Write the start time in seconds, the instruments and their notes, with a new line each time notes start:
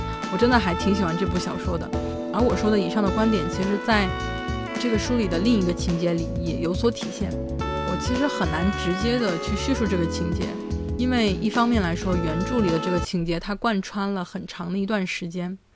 Already playing: fingered electric bass A1, french horn section E3 D4 A4, tine electric piano B3 E4 A4 D5, tenor saxophone A4
0.13 closed hi-hat
0.23 snare, clap, closed hi-hat, tambourine
0.42 fingered electric bass F#1
0.52 fingered electric bass E1, kick, open hi-hat, tambourine
0.70 fingered electric bass D#1, closed hi-hat
0.80 fingered electric bass E1, tine electric piano B3 E4 A4 D5, closed hi-hat, tambourine
1.08 closed hi-hat, tambourine
1.26 fingered electric bass F#1, kick, closed hi-hat
1.36 snare, clap, closed hi-hat, tambourine
1.55 muted fingered electric bass stroke
1.65 fingered electric bass E1, kick, closed hi-hat, tambourine
1.83 closed hi-hat
1.92 fingered electric bass E1, tine electric piano B3 E4 A4 D5, kick, snare, crash
2.39 fingered electric bass E1, tine electric piano B3 E4 A4 D5, kick, snare
2.49 fingered electric bass E1, tine electric piano B3 E4 A4 D5, kick, snare, crash
3.06 fingered electric bass A1, french horn section A3 B3 C#5, tine electric piano B3 C#4 E4 A4 C#5, tenor saxophone A4, kick, closed hi-hat, crash, tambourine
3.24 closed hi-hat
3.35 closed hi-hat, tambourine
3.53 fingered electric bass C#2, tenor saxophone B4, kick, closed hi-hat
3.62 snare, clap, closed hi-hat, tambourine
3.81 closed hi-hat
3.91 fingered electric bass B1, tenor saxophone F#4, kick, open hi-hat, tambourine
4.09 kick, closed hi-hat
4.20 fingered electric bass A1, closed hi-hat, tambourine
4.38 closed hi-hat
4.48 fingered electric bass A2, kick, closed hi-hat, tambourine
4.66 tenor saxophone E4, closed hi-hat
4.76 snare, clap, closed hi-hat, tambourine
4.94 fingered electric bass A1, kick, closed hi-hat
5.05 fingered electric bass G1, tenor saxophone D4, closed hi-hat
5.23 fingered electric bass G#1, tenor saxophone C#4, closed hi-hat
5.32 fingered electric bass A1, tine electric piano B3 C#4 E4 A4 B4, closed hi-hat, tambourine
5.51 closed hi-hat
5.61 closed hi-hat, tambourine
5.79 fingered electric bass B1, kick, closed hi-hat
5.89 snare, clap, closed hi-hat, tambourine
6.08 closed hi-hat
6.18 fingered electric bass A1, open hi-hat, tambourine
6.36 kick, closed hi-hat
6.46 fingered electric bass A1, closed hi-hat, tambourine
6.64 closed hi-hat
6.74 fingered electric bass A2, kick, closed hi-hat, tambourine
6.92 closed hi-hat
7.02 snare, clap, closed hi-hat, tambourine
7.21 fingered electric bass E2, closed hi-hat
7.31 fingered electric bass C2, tine electric piano B3 C#4 E4 A4 C#5, closed hi-hat
7.49 fingered electric bass C#2, closed hi-hat
7.59 fingered electric bass D2, french horn section D3 F#4, tine electric piano A3 C#4 D4 F4 C#5, tenor saxophone A4, kick, closed hi-hat, tambourine
7.67 tine electric piano F#4
7.77 closed hi-hat
7.88 closed hi-hat, tambourine
8.06 fingered electric bass F#2, tenor saxophone B4, kick, closed hi-hat
8.15 snare, clap, closed hi-hat, tambourine
8.34 closed hi-hat
8.44 fingered electric bass E2, tenor saxophone F#4, kick, open hi-hat, tambourine
8.62 kick, closed hi-hat
8.73 fingered electric bass D2, closed hi-hat, tambourine
8.91 closed hi-hat
9.01 fingered electric bass D3, kick, closed hi-hat, tambourine
9.19 tenor saxophone G#4, closed hi-hat
9.28 snare, clap, closed hi-hat, tambourine
9.47 fingered electric bass D2, kick, closed hi-hat
9.58 fingered electric bass D2, tenor saxophone A4, closed hi-hat
9.76 fingered electric bass D#2, tenor saxophone B4, closed hi-hat
9.86 fingered electric bass E2, french horn section E3 D4 G#4, tine electric piano G#3 B3 D4 E4 B4, closed hi-hat, tambourine
10.04 closed hi-hat
10.14 closed hi-hat, tambourine
10.32 fingered electric bass F#2, kick, closed hi-hat
10.42 snare, clap, closed hi-hat, tambourine
10.60 closed hi-hat
10.71 fingered electric bass E2, kick, closed hi-hat, tambourine
10.89 kick, closed hi-hat
10.99 fingered electric bass E2, closed hi-hat, tambourine
11.17 closed hi-hat
11.27 fingered electric bass E3, kick, snare, closed hi-hat, tambourine
11.45 closed hi-hat
11.55 snare, clap, closed hi-hat, tambourine
11.73 fingered electric bass E2, kick, closed hi-hat
11.84 fingered electric bass G1, closed hi-hat
12.02 fingered electric bass G#1, snare, closed hi-hat
12.08 tine electric piano A3, tenor saxophone G#4, kick
12.12 fingered electric bass A1, french horn section A3 B3 C#5, tine electric piano B3 C#4 E4 B4, tenor saxophone A4, closed hi-hat, tambourine
12.30 closed hi-hat
12.40 closed hi-hat, tambourine
12.59 fingered electric bass C#2, kick, closed hi-hat
12.68 snare, clap, closed hi-hat, tambourine
12.87 closed hi-hat
12.97 fingered electric bass B1, kick, open hi-hat, tambourine